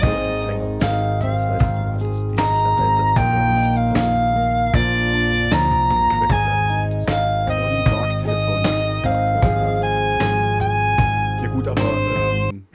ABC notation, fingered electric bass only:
X:1
M:4/4
L:1/16
Q:1/4=77
K:Ablyd
V:1 name="Fingered electric bass" clef=bass
A,,,4 A,,,4 A,,,6 A,,,2 | B,,,4 B,,,4 B,,,4 D,, C,, B,,, A,,, | A,,,4 A,,,4 A,,,6 A,,,2 | A,,,4 A,,,4 A,,,6 A,,,2 |]